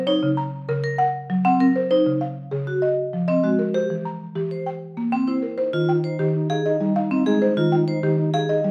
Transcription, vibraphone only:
0.07 D#4
0.84 A#4
1.45 C4
1.60 A#4
1.91 D#4
2.67 F#4
3.28 C4
3.44 F#4
3.74 G4
4.51 C5
5.12 C4
5.28 C5
5.73 F4
6.04 C5
6.50 G#4
7.11 C4
7.26 G#4
7.57 F4
7.88 C5
8.34 G#4

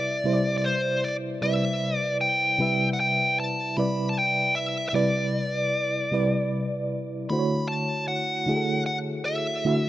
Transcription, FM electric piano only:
Already playing: C3 G3 E4 B4 E5
0.24 C3 G3 E4 C5
0.33 D5
1.41 C3 G3 E4 B4 D5
2.58 C3 G3 E4 B4 E5
3.77 C3 G3 E4 B4 D5
4.93 C3 G3 E4 B4 D5
6.11 C3 G3 E4 B4 D5
7.30 D3 A3 E4 F#4 C5
7.39 C#5
8.46 D3 A3 E4 F#4 G#4
8.56 A4
9.65 D3 A3 E4 F#4 E5

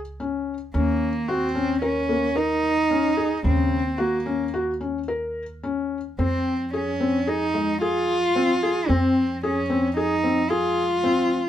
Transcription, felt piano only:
0.20 C#4
0.74 C#4
1.28 F#4
1.55 C#4
1.82 A#4
2.09 A#3
2.36 A#4
2.91 C#4
3.17 G#4
3.44 C#3
3.98 F#4
4.26 C#4
4.54 F#4
4.81 C#4
5.08 A#4
5.63 C#4
6.19 C4
6.73 G#4
7.00 C4
7.27 G#4
7.54 G#3
7.82 G#4
8.36 C4
8.63 G#4
8.89 C4
9.43 G#4
9.70 C4
9.97 G#4
10.24 C4
10.50 G#4
11.04 C4

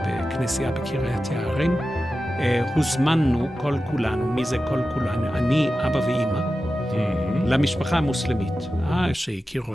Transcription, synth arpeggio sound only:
0.02 G2
0.18 E2
0.34 C3
0.50 C2
0.66 E2
0.82 G3
0.98 C2
1.15 G2
1.31 E3
1.47 E2
1.63 C2
1.79 C3
1.95 E2
2.11 B2
2.27 F#2
2.44 G2
2.60 G2
2.76 E2
2.92 C3
3.08 B2
3.24 D#2
3.40 F#3
3.56 B2
3.72 F#2
3.88 D#3
4.05 D#2
4.21 B2
4.37 B2
4.53 D#2
4.69 A2
4.85 D#2
5.01 F#2
5.18 F#2
5.34 D#2
5.50 B2
5.66 B2
5.82 D#2
5.98 F#3
6.14 B2
6.31 F#2
6.47 D#3
6.63 D#2
6.79 B2
6.95 B2
7.11 D#2
7.27 A2
7.44 D#2
7.60 F#2
7.76 F#2
7.92 D#2
8.08 B2
8.24 E2
8.40 G2
8.57 B3
8.73 E2
8.89 B2
9.05 G3

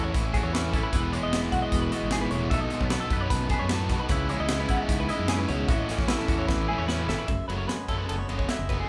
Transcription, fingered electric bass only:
Already playing: E2
0.15 A1
0.43 E2
0.74 A1
0.93 E1
1.23 E1
1.53 B1
1.73 E1
2.03 G#1
2.32 E1
2.52 B1
2.81 B1
3.11 F#2
3.31 B1
3.61 F#2
3.90 B1
4.10 C#2
4.40 C#2
4.70 G#1
4.89 C#2
5.19 F#2
5.49 C#2
5.69 A1
5.99 A1
6.29 E2
6.49 A1
6.78 E2
7.08 G#1
7.29 F#1
7.48 F#1
7.89 F#2
8.10 F#1
8.29 F#1
8.59 F#1

